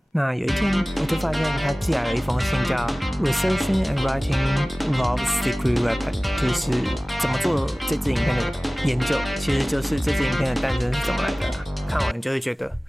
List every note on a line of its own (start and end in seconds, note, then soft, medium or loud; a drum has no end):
0.48 0.82 G1 medium
0.48 0.61 G3 loud
0.48 kick loud
0.48 closed hi-hat medium
0.48 tambourine soft
0.62 0.70 G3 medium
0.62 tambourine soft
0.73 0.79 F3 medium
0.73 closed hi-hat medium
0.86 1.05 F1 medium
0.86 tambourine medium
0.96 snare loud
0.96 closed hi-hat medium
0.96 tambourine soft
1.09 1.42 G1 medium
1.09 1.15 C4 medium
1.09 tambourine soft
1.21 closed hi-hat medium
1.33 1.43 A#3 medium
1.33 snare soft
1.33 tambourine medium
1.44 1.65 G1 medium
1.44 1.56 A#3 medium
1.44 closed hi-hat medium
1.44 tambourine soft
1.58 1.66 G3 medium
1.58 tambourine soft
1.68 2.02 G1 medium
1.68 closed hi-hat medium
1.81 kick medium
1.81 tambourine medium
1.92 snare loud
1.92 closed hi-hat medium
1.92 tambourine medium
2.05 2.37 G1 medium
2.05 2.11 C4 medium
2.05 tambourine soft
2.17 snare soft
2.17 closed hi-hat medium
2.30 kick medium
2.30 tambourine medium
2.40 2.74 G1 medium
2.40 2.52 G3 loud
2.40 kick loud
2.40 closed hi-hat medium
2.40 tambourine soft
2.54 2.62 G3 medium
2.54 tambourine soft
2.64 2.71 F3 medium
2.64 closed hi-hat medium
2.78 2.97 F1 medium
2.78 tambourine medium
2.88 snare loud
2.88 closed hi-hat medium
2.88 tambourine soft
3.02 3.34 G1 medium
3.02 3.07 C4 medium
3.02 kick medium
3.02 tambourine soft
3.13 closed hi-hat medium
3.26 3.35 A#3 medium
3.26 tambourine medium
3.36 3.57 G1 medium
3.36 3.49 A#3 medium
3.36 closed hi-hat medium
3.36 tambourine soft
3.50 3.58 G3 medium
3.50 closed hi-hat soft
3.50 tambourine soft
3.60 3.94 G1 medium
3.60 snare loud
3.60 closed hi-hat medium
3.74 kick medium
3.74 tambourine medium
3.84 closed hi-hat medium
3.84 tambourine medium
3.98 4.29 G1 medium
3.98 4.03 C4 medium
3.98 tambourine soft
4.08 closed hi-hat medium
4.22 kick medium
4.22 tambourine medium
4.32 4.66 G1 loud
4.32 4.45 G3 loud
4.32 kick loud
4.32 closed hi-hat medium
4.32 tambourine soft
4.46 4.54 G3 medium
4.46 tambourine soft
4.56 4.63 F3 medium
4.56 closed hi-hat medium
4.70 4.89 F1 loud
4.70 tambourine medium
4.80 snare loud
4.80 closed hi-hat medium
4.80 tambourine soft
4.94 5.25 G1 medium
4.94 4.99 C4 medium
4.94 tambourine soft
5.04 kick medium
5.04 closed hi-hat medium
5.18 5.27 A#3 medium
5.18 tambourine medium
5.28 5.49 G1 medium
5.28 5.40 A#3 medium
5.28 closed hi-hat medium
5.28 tambourine soft
5.42 5.50 G3 medium
5.42 tambourine soft
5.52 5.86 G1 medium
5.52 closed hi-hat medium
5.66 kick medium
5.66 tambourine medium
5.76 snare loud
5.76 closed hi-hat medium
5.76 tambourine medium
5.90 6.21 G1 medium
5.90 5.95 C4 medium
5.90 tambourine soft
6.01 snare soft
6.01 closed hi-hat medium
6.13 kick medium
6.13 tambourine medium
6.24 6.58 G1 medium
6.24 6.37 G3 loud
6.24 kick loud
6.24 closed hi-hat medium
6.24 tambourine soft
6.37 6.46 G3 medium
6.37 tambourine soft
6.48 6.55 F3 medium
6.48 closed hi-hat medium
6.61 6.81 F1 loud
6.61 tambourine medium
6.72 snare loud
6.72 closed hi-hat medium
6.72 tambourine soft
6.85 7.17 G1 medium
6.85 6.91 C4 medium
6.85 kick medium
6.85 tambourine soft
6.97 closed hi-hat medium
7.09 7.19 A#3 medium
7.09 tambourine medium
7.20 7.41 G1 medium
7.20 7.32 A#3 medium
7.20 closed hi-hat medium
7.20 tambourine soft
7.33 7.42 G3 medium
7.33 closed hi-hat soft
7.33 tambourine soft
7.44 7.78 G1 medium
7.44 snare loud
7.44 closed hi-hat medium
7.57 kick medium
7.57 tambourine medium
7.68 closed hi-hat medium
7.68 tambourine soft
7.81 8.13 G1 medium
7.81 7.87 C4 medium
7.81 tambourine soft
7.92 closed hi-hat medium
8.05 kick medium
8.05 tambourine medium
8.16 8.50 G1 loud
8.16 8.28 G3 medium
8.16 kick loud
8.16 closed hi-hat medium
8.16 tambourine soft
8.30 8.38 G3 medium
8.30 tambourine soft
8.40 8.46 F3 medium
8.40 closed hi-hat medium
8.53 8.73 F1 loud
8.53 tambourine medium
8.64 snare loud
8.64 closed hi-hat medium
8.64 tambourine soft
8.77 9.09 G1 medium
8.77 8.83 C4 medium
8.77 tambourine soft
8.88 closed hi-hat medium
9.01 9.11 A#3 medium
9.01 snare soft
9.01 tambourine medium
9.12 9.33 G1 medium
9.12 9.24 A#3 loud
9.12 closed hi-hat medium
9.12 tambourine soft
9.25 9.34 G3 medium
9.25 tambourine soft
9.36 9.70 G1 medium
9.36 closed hi-hat medium
9.49 9.54 C4 medium
9.49 kick medium
9.49 tambourine medium
9.60 snare loud
9.60 closed hi-hat medium
9.60 tambourine soft
9.73 10.05 G1 medium
9.73 tambourine soft
9.84 snare soft
9.84 closed hi-hat medium
9.97 kick medium
9.97 tambourine medium
10.08 10.42 G1 loud
10.08 10.20 G3 loud
10.08 kick loud
10.08 closed hi-hat medium
10.08 tambourine soft
10.21 10.30 G3 medium
10.21 tambourine soft
10.32 10.38 F3 medium
10.32 closed hi-hat medium
10.45 10.65 F1 medium
10.45 tambourine medium
10.56 snare loud
10.56 closed hi-hat medium
10.56 tambourine soft
10.69 11.01 G1 medium
10.69 10.75 C4 medium
10.69 kick medium
10.69 tambourine soft
10.80 closed hi-hat medium
10.93 11.03 A#3 loud
10.93 tambourine medium
11.04 11.24 G1 medium
11.04 11.16 A#3 medium
11.04 closed hi-hat medium
11.04 tambourine soft
11.18 11.26 G3 medium
11.18 closed hi-hat soft
11.18 tambourine soft
11.28 11.62 G1 medium
11.28 snare loud
11.28 closed hi-hat medium
11.42 11.47 C4 medium
11.42 kick medium
11.42 tambourine medium
11.52 closed hi-hat medium
11.52 tambourine soft
11.65 11.97 G1 loud
11.65 tambourine soft
11.77 closed hi-hat medium
11.89 kick medium
11.89 tambourine medium
12.00 12.11 G1 medium
12.00 12.11 G3 loud
12.00 kick loud
12.00 closed hi-hat medium
12.00 tambourine soft